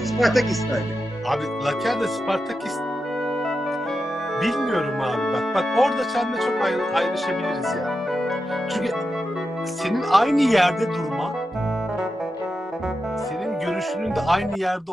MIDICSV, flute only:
0, 0, Header, 1, 2, 480
1, 0, Start_track
1, 0, Key_signature, 3, "major"
1, 0, Tempo, 433526
1, 16, Time_signature, 3, 2, 24, 8
1, 2415, Tempo, 421348
1, 10095, Tempo, 437956
1, 12975, Tempo, 423430
1, 16379, End_track
2, 0, Start_track
2, 0, Title_t, "Flute"
2, 0, Program_c, 0, 73
2, 1466, Note_on_c, 0, 85, 51
2, 2852, Note_off_c, 0, 85, 0
2, 2899, Note_on_c, 0, 83, 47
2, 3368, Note_off_c, 0, 83, 0
2, 3381, Note_on_c, 0, 83, 53
2, 4332, Note_on_c, 0, 86, 56
2, 4349, Note_off_c, 0, 83, 0
2, 5465, Note_off_c, 0, 86, 0
2, 5768, Note_on_c, 0, 85, 53
2, 6235, Note_off_c, 0, 85, 0
2, 6244, Note_on_c, 0, 85, 63
2, 7177, Note_off_c, 0, 85, 0
2, 7210, Note_on_c, 0, 85, 56
2, 7279, Note_off_c, 0, 85, 0
2, 7450, Note_on_c, 0, 85, 55
2, 7518, Note_off_c, 0, 85, 0
2, 7686, Note_on_c, 0, 85, 57
2, 7754, Note_off_c, 0, 85, 0
2, 7928, Note_on_c, 0, 85, 52
2, 7996, Note_off_c, 0, 85, 0
2, 8162, Note_on_c, 0, 85, 55
2, 8230, Note_off_c, 0, 85, 0
2, 8417, Note_on_c, 0, 85, 43
2, 8485, Note_off_c, 0, 85, 0
2, 8641, Note_on_c, 0, 83, 55
2, 8709, Note_off_c, 0, 83, 0
2, 8906, Note_on_c, 0, 83, 51
2, 8974, Note_off_c, 0, 83, 0
2, 9137, Note_on_c, 0, 83, 52
2, 9206, Note_off_c, 0, 83, 0
2, 9387, Note_on_c, 0, 83, 51
2, 9456, Note_off_c, 0, 83, 0
2, 9628, Note_on_c, 0, 83, 54
2, 9696, Note_off_c, 0, 83, 0
2, 9857, Note_on_c, 0, 83, 45
2, 9925, Note_off_c, 0, 83, 0
2, 10106, Note_on_c, 0, 85, 52
2, 10172, Note_off_c, 0, 85, 0
2, 10334, Note_on_c, 0, 85, 47
2, 10400, Note_off_c, 0, 85, 0
2, 10567, Note_on_c, 0, 85, 48
2, 10633, Note_off_c, 0, 85, 0
2, 10807, Note_on_c, 0, 85, 45
2, 10872, Note_off_c, 0, 85, 0
2, 11055, Note_on_c, 0, 86, 48
2, 11121, Note_off_c, 0, 86, 0
2, 11280, Note_on_c, 0, 86, 38
2, 11346, Note_off_c, 0, 86, 0
2, 11509, Note_on_c, 0, 85, 42
2, 11575, Note_off_c, 0, 85, 0
2, 11765, Note_on_c, 0, 85, 41
2, 11831, Note_off_c, 0, 85, 0
2, 12011, Note_on_c, 0, 85, 41
2, 12077, Note_off_c, 0, 85, 0
2, 12250, Note_on_c, 0, 85, 42
2, 12315, Note_off_c, 0, 85, 0
2, 12476, Note_on_c, 0, 85, 44
2, 12542, Note_off_c, 0, 85, 0
2, 12741, Note_on_c, 0, 85, 39
2, 12807, Note_off_c, 0, 85, 0
2, 16379, End_track
0, 0, End_of_file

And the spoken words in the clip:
Spartakistlerdir. abi Laker de Spartakist bilmiyorum abi. Bak bak orada seninle çok ayrı- ayrışabiliriz ya. Çünkü senin aynı yerde durman senin görüşünün de aynı yerde